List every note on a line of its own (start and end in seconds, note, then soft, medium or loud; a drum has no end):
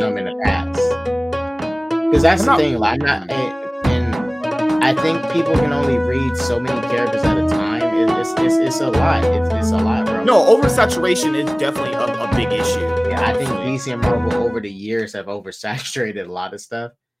0.00 0.48 B3 medium
0.45 1.44 E2 medium
0.45 0.76 C#4 medium
0.45 frame drum medium
0.74 0.90 B3 medium
0.74 frame drum medium
0.91 1.04 C#4 medium
1.05 1.30 B3 medium
1.33 1.61 C#4 medium
1.59 1.89 D#4 medium
1.59 frame drum medium
1.91 3.26 E4 medium
2.15 3.14 E2 medium
2.15 frame drum medium
2.43 frame drum medium
3.01 frame drum medium
3.29 3.88 C#4 medium
3.29 3.70 C#5 medium
3.72 3.86 C#5 medium
3.84 4.09 E2 loud
3.84 4.44 B3 medium
3.84 4.28 B4 medium
3.84 riq medium
3.84 darbuka dum medium
3.84 frame drum medium
4.13 riq soft
4.13 darbuka tek medium
4.13 frame drum medium
4.28 4.42 C#5 medium
4.41 4.50 D#4 medium
4.41 4.53 D#5 medium
4.51 4.57 C#4 medium
4.51 4.99 D#5 medium
4.59 4.97 D#4 medium
4.69 riq soft
4.69 darbuka tek medium
4.69 frame drum medium
4.95 5.05 C#4 medium
4.95 5.37 C#5 medium
4.95 riq soft
4.95 darbuka tek medium
4.95 frame drum medium
5.08 5.13 C#4 medium
5.14 5.21 C#4 medium
5.23 5.29 C#4 medium
5.28 5.36 C#4 medium
5.28 riq soft
5.38 5.44 C#4 medium
5.38 5.54 C#5 medium
5.46 5.52 C#4 medium
5.54 6.54 E2 medium
5.54 6.71 B4 medium
5.54 riq medium
5.54 darbuka dum medium
5.54 frame drum medium
5.58 6.72 B3 medium
5.82 riq soft
5.82 darbuka tek medium
5.82 frame drum medium
6.39 riq soft
6.39 darbuka tek medium
6.39 frame drum medium
6.67 6.75 C#4 medium
6.67 7.08 C#5 medium
6.67 riq soft
6.67 darbuka tek medium
6.67 frame drum medium
6.76 6.82 C#4 medium
6.83 6.89 C#4 medium
6.90 6.96 C#4 medium
6.97 7.05 C#4 medium
6.97 riq soft
7.07 7.11 C#4 medium
7.07 7.24 C#5 medium
7.13 7.20 C#4 medium
7.23 7.49 E2 loud
7.23 7.80 D#4 loud
7.23 7.75 D#5 medium
7.23 riq medium
7.23 frame drum medium
7.23 darbuka dum medium
7.51 riq soft
7.51 darbuka tek medium
7.51 frame drum medium
7.76 8.09 E5 medium
7.76 7.82 F#5 medium
7.81 8.09 E4 medium
8.08 8.36 F#4 medium
8.08 8.38 F#5 medium
8.08 riq soft
8.08 darbuka tek medium
8.08 frame drum medium
8.37 8.66 E4 loud
8.37 8.66 E5 medium
8.37 riq soft
8.37 darbuka tek medium
8.37 frame drum medium
8.66 8.93 D#4 medium
8.66 8.73 D#5 medium
8.66 riq soft
8.73 8.79 E5 medium
8.81 8.95 D#5 medium
8.93 9.93 E2 medium
8.93 9.22 C#4 medium
8.93 9.23 C#5 medium
8.93 riq medium
8.93 frame drum medium
8.93 darbuka dum medium
9.22 9.50 B3 medium
9.22 9.30 B4 medium
9.22 riq soft
9.22 darbuka tek medium
9.22 frame drum medium
9.31 9.37 A4 medium
9.40 9.52 B4 medium
9.50 10.08 A3 medium
9.50 9.59 A4 medium
9.50 riq soft
9.59 9.65 G#4 medium
9.65 9.93 A4 medium
9.78 riq soft
9.78 darbuka tek medium
9.78 frame drum medium
9.93 10.07 B4 medium
10.06 10.65 C#4 medium
10.06 10.65 C#5 medium
10.06 riq soft
10.06 darbuka tek medium
10.06 frame drum medium
10.35 riq soft
10.35 darbuka ka soft
10.62 10.88 E2 loud
10.62 11.21 B3 medium
10.62 10.70 B4 medium
10.62 riq medium
10.62 darbuka dum medium
10.62 frame drum medium
10.70 10.77 C#5 medium
10.75 11.20 B4 medium
10.90 riq soft
10.90 darbuka tek medium
10.90 frame drum medium
11.19 11.77 D#4 medium
11.19 11.61 D#5 medium
11.47 riq medium
11.47 darbuka tek medium
11.47 frame drum medium
11.63 11.77 D#5 medium
11.76 11.84 C#4 medium
11.76 12.34 C#5 medium
11.76 riq soft
11.76 darbuka tek medium
11.76 frame drum medium
11.85 11.92 C#4 medium
11.93 11.99 C#4 medium
12.00 12.06 C#4 medium
12.04 12.13 C#4 medium
12.04 riq soft
12.14 12.21 C#4 medium
12.23 12.30 C#4 medium
12.31 13.31 E2 medium
12.31 13.48 B4 medium
12.31 riq medium
12.31 frame drum medium
12.31 darbuka dum medium
12.35 12.41 B3 medium
12.43 12.49 B3 medium
12.51 12.56 B3 medium
12.58 12.64 B3 medium
12.58 riq medium
12.58 darbuka tek medium
12.58 frame drum medium
12.65 12.71 B3 medium
12.74 12.79 B3 soft
12.80 12.86 B3 medium
12.89 12.94 B3 soft
12.97 13.02 B3 medium
13.04 13.10 B3 soft
13.11 13.17 B3 medium
13.17 13.24 B3 medium
13.17 riq medium
13.17 darbuka tek medium
13.17 frame drum medium
13.26 13.32 B3 medium
13.34 13.40 B3 medium
13.45 13.66 C#5 medium
13.45 riq medium
13.45 darbuka tek medium
13.45 frame drum medium
13.50 14.06 C#4 medium
13.66 13.75 D#5 medium
13.76 13.85 C#5 medium
13.76 riq soft
13.88 13.95 B4 medium
13.95 14.03 C#5 medium
14.02 14.27 E2 loud
14.02 14.57 B3 medium
14.02 14.42 B4 medium
14.02 riq medium
14.02 darbuka dum medium
14.02 frame drum medium
14.30 riq medium
14.30 darbuka tek medium
14.30 frame drum medium
14.45 14.58 B4 medium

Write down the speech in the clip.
some in the past. Because that's I'm the not- thing. Like I'm not Mm. eh, and I think people can only read so many characters at a time. It, it's it's it's a lot. It's it's a lot, bro. No, oversaturation is definitely a, a big issue. Yeah, honestly. I think DC and Marvel over the years have oversaturated a lot of stuff.